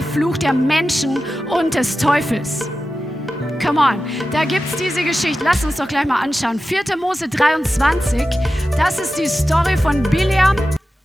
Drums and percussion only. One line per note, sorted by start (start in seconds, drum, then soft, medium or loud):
0.48 cross-stick medium
1.16 cross-stick medium
1.55 cross-stick medium
2.08 cross-stick medium
2.61 cross-stick medium
3.28 cross-stick medium
3.68 cross-stick medium
4.20 cross-stick loud
4.73 cross-stick medium
5.41 cross-stick loud
5.53 kick loud
5.53 snare medium
7.65 kick loud
7.65 shaker medium
7.79 shaker medium
7.92 cross-stick medium
7.92 shaker medium
8.06 kick medium
8.06 shaker medium
8.19 shaker medium
8.32 shaker medium
8.45 kick loud
8.45 cross-stick loud
8.45 shaker medium
8.59 shaker loud
8.72 shaker medium
8.86 shaker soft
8.98 cross-stick medium
8.98 shaker medium
9.12 shaker medium
9.25 shaker medium
9.39 shaker medium
9.51 shaker medium
9.65 cross-stick loud
9.65 shaker loud
9.78 kick loud
9.78 shaker medium
9.92 shaker medium
10.05 cross-stick medium
10.05 shaker medium
10.19 shaker medium
10.31 shaker medium
10.45 shaker medium
10.58 cross-stick loud
10.58 shaker medium
10.72 shaker medium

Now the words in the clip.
Fluch der Menschen und des Teufels. Come on. Da gibt es diese Geschichte. Lass uns doch gleich mal anschauen. 4. Mose 23. Das ist die Story von Biliam